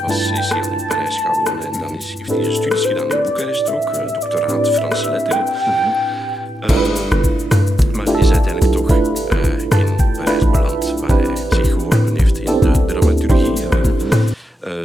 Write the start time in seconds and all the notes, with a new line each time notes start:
0.07 G2 A3 D4 E4 F4 B4 A5, shaker
0.24 shaker
0.35 G5, shaker
0.51 A5, cross-stick, shaker
0.63 shaker
0.79 shaker
0.91 cross-stick, shaker
1.06 shaker
1.18 shaker
1.34 shaker
1.46 cross-stick, shaker
1.62 shaker
1.74 shaker
1.88 shaker
2.01 shaker
2.16 shaker
2.28 A2 C4 D4 E4 G4 A4 B4, shaker
2.44 shaker
2.56 shaker
2.71 cross-stick, shaker
2.84 C5, shaker
2.99 shaker
3.11 D5, cross-stick, shaker
3.26 shaker
3.38 shaker
3.54 shaker
3.66 E5, shaker
3.82 shaker
3.94 shaker
4.08 shaker
4.21 D5, shaker
4.37 shaker
4.48 A2 C4 D4 E4 G4 B4, shaker
4.64 shaker
4.76 E5, shaker
4.91 cross-stick, shaker
5.04 shaker
5.19 shaker
5.31 G5, cross-stick, shaker
5.47 shaker
5.60 G5
6.69 G1 A3 D4 E4 F4 A#4, kick, crash, shaker
6.77 B4
6.85 shaker
6.96 open hi-hat, shaker
7.11 G1, cross-stick, shaker
7.24 kick, shaker
7.39 shaker
7.51 G2, cross-stick, open hi-hat, shaker
7.67 shaker
7.79 G1, kick, shaker
7.94 shaker
8.07 A3 D4 E4 F4 G4, open hi-hat, shaker
8.15 A4
8.22 A1, kick, shaker
8.34 kick, shaker
8.49 shaker
8.62 B1, open hi-hat, shaker
8.77 shaker
8.89 G1 A3 D4 E4 F4 B4, kick, shaker
9.05 shaker
9.16 open hi-hat, shaker
9.32 G1, cross-stick, shaker
9.44 kick, shaker
9.59 shaker
9.72 G2 A5, cross-stick, open hi-hat, shaker
9.87 shaker
9.99 G1 G5, kick, shaker
10.15 shaker
10.27 A3 D4 E4 F4 B4, cross-stick, open hi-hat, shaker
10.42 A1, kick, shaker
10.54 E5, kick, shaker
10.69 shaker
10.82 B1, open hi-hat, shaker
10.97 shaker
11.09 A1 C4 D4 E4 G4 B4, kick, shaker
11.25 shaker
11.36 open hi-hat, shaker
11.52 A1, cross-stick, shaker
11.64 kick, shaker
11.80 shaker
11.92 A2, cross-stick, open hi-hat, shaker
12.07 shaker
12.19 A1, kick, shaker
12.35 shaker
12.47 B3 D4 E4 G4 A4, open hi-hat, shaker
12.53 C4
12.62 C2, kick, shaker
12.75 kick, shaker
12.89 shaker
13.02 D2, open hi-hat, shaker
13.17 shaker
13.29 A1 C4 D4 E4 G4 C5, kick, shaker
13.45 shaker
13.57 open hi-hat, shaker
13.72 A1, cross-stick, shaker
13.85 kick, shaker
14.00 shaker
14.12 A2, cross-stick, open hi-hat, shaker
14.27 shaker